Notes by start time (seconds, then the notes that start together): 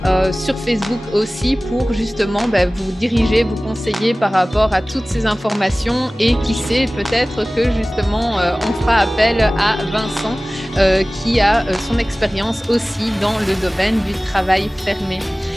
Already playing: F#3 C#5 F5 G#5
0.01 D#1 D#3 C#4, kick
0.05 F4 F#4, closed hi-hat
0.10 G#4
0.24 closed hi-hat
0.45 closed hi-hat
0.64 closed hi-hat
0.83 C#1, clap, closed hi-hat
1.03 closed hi-hat
1.22 open hi-hat
1.41 D#1 G#4, kick, closed hi-hat
1.60 A#3 F#4, closed hi-hat
1.80 D#1 C#4 A#4, kick, closed hi-hat
2.00 G#4, closed hi-hat
2.19 A#3 F#4, closed hi-hat
2.39 clap, closed hi-hat
2.58 D#1, kick, closed hi-hat
2.78 open hi-hat
2.97 F#2
3.13 C#2 C#3 F#3 B3 B4 D#5 F#5, kick, closed hi-hat
3.17 D#4 E4
3.22 F#4
3.36 closed hi-hat
3.57 closed hi-hat
3.76 closed hi-hat
3.94 clap, closed hi-hat
4.15 closed hi-hat
4.33 open hi-hat
4.53 C#2, kick, closed hi-hat
4.72 closed hi-hat
4.91 closed hi-hat
5.11 C#3, kick, closed hi-hat
5.31 closed hi-hat
5.50 clap, closed hi-hat
5.69 C#2, kick, closed hi-hat
5.89 G#2, open hi-hat
6.24 C#2 C#3 B3, kick, closed hi-hat
6.29 D#4 E4
6.33 G#4
6.47 closed hi-hat
6.68 closed hi-hat
6.87 closed hi-hat
7.06 clap, closed hi-hat
7.26 closed hi-hat
7.45 D#5, open hi-hat
7.64 C#2 E5, kick, closed hi-hat
7.83 F#5, closed hi-hat
8.03 C#2, kick, closed hi-hat
8.22 closed hi-hat
8.37 F#5
8.43 D#4 F#4
8.62 E4 G#4 A#5, clap, closed hi-hat
8.81 C#2 F#4 A#4, kick, closed hi-hat
9.01 G#4 B4 G#5, open hi-hat
9.21 A#4 C#5
9.36 D#1 D#3 C#4 F5 G#5 C#6, kick, closed hi-hat
9.41 F4 F#4
9.45 G#4
9.59 closed hi-hat
9.80 closed hi-hat
9.98 closed hi-hat
10.17 clap, closed hi-hat
10.38 closed hi-hat
10.56 open hi-hat
10.76 D#1, kick, closed hi-hat
10.95 closed hi-hat
11.15 closed hi-hat
11.34 D#1, kick, closed hi-hat
11.54 closed hi-hat
11.74 clap, closed hi-hat
11.93 D#1, kick, closed hi-hat
12.13 D#1, open hi-hat